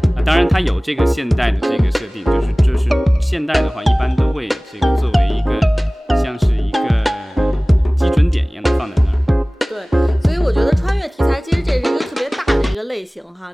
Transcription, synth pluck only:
\new Staff \with { instrumentName = "Synth pluck" } { \time 4/4 \key bes \dorian \tempo 4 = 94 r1 | r8 des''16 r8. ees''8 g''8. r8. g''16 r16 | f''8 r16 ees''16 r8 f''16 r8. g''16 r16 aes''8. r16 | r1 |
r1 | }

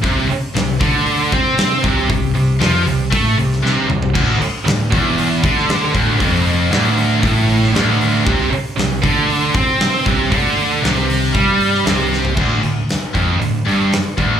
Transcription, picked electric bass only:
\new Staff \with { instrumentName = "Picked electric bass" } { \clef bass \time 4/4 \key d \minor \tempo 4 = 117 c,8 r8 c,8 d,4 c4 c,8 | c,8 c,8 f,8 c,8 a,8 c,8 c,8 c,8 | d,,8 r8 d,,8 e,,4 d,4 d,,8 | f,,4 d,,4 a,,4 d,,4 |
c,8 r8 c,8 d,4 c4 c,8 | d,4 c,4 g,4 c,4 | d,,8 d,,8 r8 f,,8 d,,8 g,,8 r8 d,,8 | }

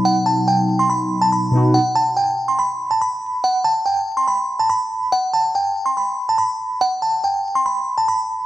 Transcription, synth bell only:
\new Staff \with { instrumentName = "Synth bell" } { \time 4/4 \key b \phrygian \tempo 4 = 142 fis''8 a''8 g''8. c'''16 b''8. a''16 b''4 | fis''8 a''8 g''8. c'''16 b''8. a''16 b''4 | fis''8 a''8 g''8. c'''16 b''8. a''16 b''4 | fis''8 a''8 g''8. c'''16 b''8. a''16 b''4 |
fis''8 a''8 g''8. c'''16 b''8. a''16 b''4 | }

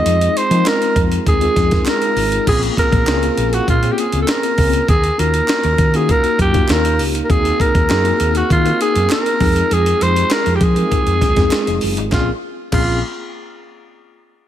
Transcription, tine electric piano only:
\new Staff \with { instrumentName = "Tine electric piano" } { \time 4/4 \key bes \minor \tempo 4 = 99 <aes c' ees' f' aes'>8 r16 <aes c' ees' f' bes'>4~ <aes c' ees' f' bes'>16 r16 <aes c' ees' f' aes'>8 <aes c' ees' f' bes'>4 r16 | <bes c' des' f' aes'>8. r16 <bes c' des' f' aes'>4 r16 <bes c' des' f' aes'>4 r16 <bes c' des' f' bes'>8 | r8 <bes des' ees' f' ges'>4 r16 <bes des' ees' f' ges'>8. r16 <bes des' ees' f' ges'>16 <bes des' ees' f' ges' g'>8. r16 | <bes c' ees' ges' aes'>8. r16 <bes c' ees' ges' aes'>4 r16 <bes c' ees' ges' bes'>4 r16 <aes c' ees' f' aes'>8~ |
<aes c' ees' f' aes'>16 r16 <aes c' ees' f' g' aes'>4 r16 <ges aes c' ees' f' bes'>8. r16 <aes c' ees' f' aes'>4 r16 | <bes c' des' f' aes'>16 r8. <bes c' des' f' aes'>8 r2 r8 | }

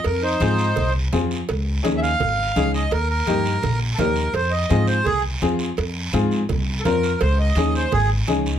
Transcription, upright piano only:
\new Staff \with { instrumentName = "Upright piano" } { \time 4/4 \key f \minor \tempo 4 = 168 r4 <c' f' aes'>8 r4. <c' f' aes'>8 r8 | r4 <des' ees' aes'>8 r4. <des' ees' aes'>8 r8 | r4 <bes ees' g'>8 r4. <bes ees' g'>8 r8 | r4 <c' f' aes'>8 r4. <c' f' aes'>8 r8 |
r4 <c' f' aes'>8 r4. <c' f' bes'>8 r8 | r4 <des' ees' aes'>8 r4. <des' ees' aes'>8 r8 | }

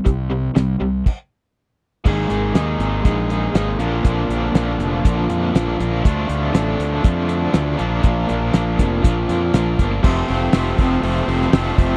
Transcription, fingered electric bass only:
\new Staff \with { instrumentName = "Fingered electric bass" } { \clef bass \time 4/4 \key bes \lydian \tempo 4 = 120 c,4 c,8 c,8 r2 | aes,,8 aes,,8 ees,8 aes,,8 bes,,4 aes,,8 bes,,8 | bes,,8 bes,,8 bes,,8 f,,8 bes,,8 f,8 bes,,8 bes,,8 | d,8 d,8 a,,8 d,8 f,4 d,8 bes,,8 |
bes,,8 bes,,8 bes,,8 f,,8 bes,,8 f,8 bes,,8 g,,8 | f,,8 f,,8 f,,8 f,,8 f,,8 f,,8 f,,8 f,,8 | }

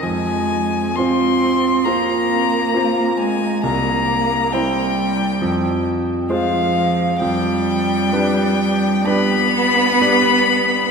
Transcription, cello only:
\new Staff \with { instrumentName = "Cello" } { \clef bass \time 4/4 \key f \dorian \tempo 4 = 66 aes4 c'4 bes4. aes8 | bes4 g4. r8 f4 | g2 b2 | }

